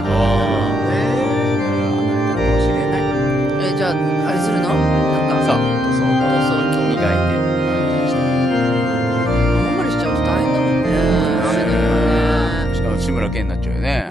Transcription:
<<
  \new Staff \with { instrumentName = "Pipe organ" } { \time 3/4 \key bes \major \tempo 4 = 78 << { bes'4. d''8 c''4 | bes'4 g'2 | ees''4 g''4 f''4 | ees''4. d''8 c''4 |
d''4 ees''8 d''8 c''4 | bes'2 r4 | } \\ { <d' g'>2. | <d' g'>2. | <c' g'>2. | <c' f'>2. |
<d' f'>4 <c' ees'>4 <a ees'>4 | r2. | } >> }
  \new Staff \with { instrumentName = "Pipe organ" } { \clef bass \time 3/4 \key bes \major <g,, g,>8 a,8 c8 bes,8 g,8 a,8 | <bes,, bes,>8 d8 c8 d8 ees8 f8 | <ees, ees>8 d8 bes,8 c8 d8 ees8 | <f, f>8 ees8 d8 c8 bes,8 a,8 |
<bes,, bes,>8 bes8 <ees, ees>8 c8 <f,, f,>8 f8 | <bes,, bes, bes d'>4 <f,, f,>4 bes,,4 | }
>>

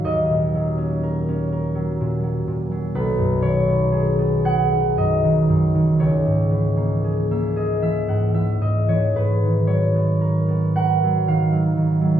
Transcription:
<<
  \new Staff \with { instrumentName = "Harp" } { \time 3/4 \key gis \minor \tempo 4 = 58 <cis'' dis'' eis'' fis''>2. | b'8 cis''4 fis''8 dis''4 | cis''4~ cis''16 e''16 dis''16 e''16 fis''16 e''16 dis''16 cis''16 | b'8 cis''4 fis''8 eis''4 | }
  \new Staff \with { instrumentName = "Harp" } { \clef bass \time 3/4 \key gis \minor <dis, fis ais'>16 ais,16 fis16 cis'16 ais'16 cis'16 ais'16 fis16 ais,16 fis16 ais,16 fis16 | b,,16 fis,16 dis16 b16 gis'16 b16 gis'16 dis16 fis,16 dis16 fis,16 dis16 | cis,16 gis,16 e16 ais16 gis'16 ais16 gis'16 e16 gis,16 e16 gis,16 e16 | gis,16 dis16 fis16 b16 ais'16 b16 ais'16 fis16 dis16 fis16 dis16 fis16 | }
>>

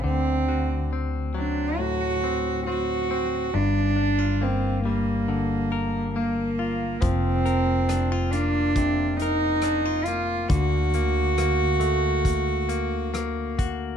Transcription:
<<
  \new Staff \with { instrumentName = "Cello" } { \time 4/4 \key d \phrygian \tempo 4 = 69 c'4 r8 d'8 fis'4 fis'4 | d'4 c'8 bes4. bes4 | c'4. d'4 ees'4 f'8 | fis'2.~ fis'8 r8 | }
  \new Staff \with { instrumentName = "Clean electric guitar" } { \time 4/4 \key d \phrygian << { r8 fis'8 c'4. c'8 c'8 c'8 | r8 d'16 f'16 bes4. bes'8 bes8 f'8 | r8 bes'8 d'16 f'4~ f'16 bes'8 d'16 f'16 bes8~ | bes8 bes8 bes4. bes8 bes8 fis'8 | } \\ { d4. fis8 a,2 | g,4. g8 d2 | f4. bes8 c2 | d4. a2~ a8 | } >> }
  \new Staff \with { instrumentName = "Fretless electric bass" } { \clef bass \time 4/4 \key d \phrygian d,1 | g,,1 | f,,1 | d,1 | }
  \new DrumStaff \with { instrumentName = "Drums" } \drummode { \time 4/4 r4 r4 r4 r4 | r4 r4 r4 r4 | <hh bd>8 hh8 <hh ss>8 hh8 <hh bd>8 hh8 <hh ss>8 hh8 | <hh bd>8 hh8 <hh ss>8 hh8 <hh bd>8 hh8 <hh ss>8 <hh bd>8 | }
>>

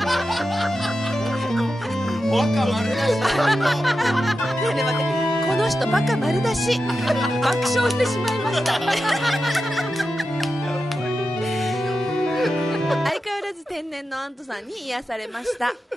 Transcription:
<<
  \new Staff \with { instrumentName = "Violin" } { \time 3/4 \key a \phrygian \tempo 4 = 82 r2. | r2. | a''16 b''16 c'''8 b''8 a''16 g''16 f''8 g''8 | gis''16 a''8 b''16 gis''16 e''8 d''16 c''4 |
e''2 f''16 g''16 a''16 f''16 | dis''8 fis''8 b'2 | }
  \new Staff \with { instrumentName = "Violin" } { \time 3/4 \key a \phrygian d''16 e''16 f''8 e''8 d''16 c''16 bes'8 c''8 | cis''16 d''8 e''16 cis''16 a'8 g'16 f'4 | c''8 a'8 g'4 f'16 a'16 g'16 f'16 | e'4 b'4 a'8 g'8 |
g'16 a'16 bes'8 a'8 g'16 f'16 e'8 f'8 | fis'2 g'4 | }
  \new Staff \with { instrumentName = "Viola" } { \time 3/4 \key a \phrygian f'8 d'8 c'4 bes16 d'16 c'16 bes16 | a4 e'4 d'8 c'8 | e'2 a4 | b2 c'8 d'16 e'16 |
cis'4 e'4 d'4 | fis'16 g'16 a'8 g'8 fis'16 e'16 d'8 e'8 | }
  \new Staff \with { instrumentName = "Cello" } { \clef bass \time 3/4 \key a \phrygian f,8 g,8 a,4 bes,8 g,8 | a,8 g,8 a,8 cis8 d8 a,8 | c8 d8 e8 c8 d8 c8 | b,8 a,8 b,8 gis,8 a,8 b,8 |
e8 d8 cis8 e8 d4 | b,8 a,8 b,8 dis8 e8 d8 | }
>>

